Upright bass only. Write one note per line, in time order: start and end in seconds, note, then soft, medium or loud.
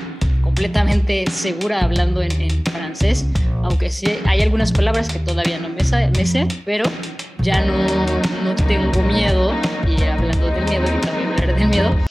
0.22 0.53 C2 medium
0.57 0.88 F2 loud
1.81 1.95 A#1 medium
1.96 2.58 D#2 loud
3.01 3.32 C#2 loud
3.36 3.66 A#1 loud
4.60 4.74 A#1 medium
4.75 5.37 D#2 loud
5.80 6.11 C2 loud
6.15 6.46 F2 loud
7.39 7.53 A#1 medium
7.54 8.16 D#2 loud
8.59 8.90 C#2 loud
8.93 9.24 A#1 loud
10.18 10.32 A#1 medium
10.33 10.95 D#2 loud
11.38 11.69 C2 loud
11.73 12.04 F2 loud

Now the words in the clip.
completamente segura hablando en, francés, aunque sí hay algunas palabras que todavía no me, me sé, pero ya no, no tengo miedo, y hablando del miedo, ahorita voy a hablar del miedo,